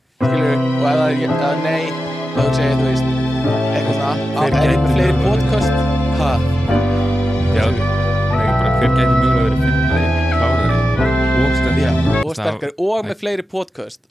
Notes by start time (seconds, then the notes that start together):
0.21 C3 E3 C4 G4 B4 E5 G5 B5
1.28 E3 D4 G#4 C5 D5 E5 G#5 C6
2.35 C2 C3 A3 C4 G4 A4 C5 E5 G5 A5
3.44 A2 E3 C#4 G4 A4 C#5 D#5 E5 G5
3.53 E5
4.51 D2 D3 A3 C4 F4 A4 C5 D5 A5
4.55 D5
5.25 C2
5.60 D2 C4 F4 A4 C5
6.32 F1
6.68 G1 G2 G3 A#3 B3 F4 G4 B4 D5 G5
6.75 B3
7.40 F1
7.77 G1 D5
8.30 E5 A5
8.47 B1 B4 G5
8.51 E5
8.66 A4 F5
8.82 C2 C3 E3 C4 G4 B4 E5 G5
9.55 D2
9.61 G5
9.90 E2 E3 C4 D4 G#4 C5 D5 E5 G#5
9.97 G#5
10.32 E5
10.63 A#1
10.69 D5
10.96 C2 C3 C4 G4 A4 B4 E5 G5 A5
11.00 A3 C4 E5
11.05 C5
11.71 E2
12.06 A1 A2 C#4 G4 A4 C#5 E5 G5
12.13 C#5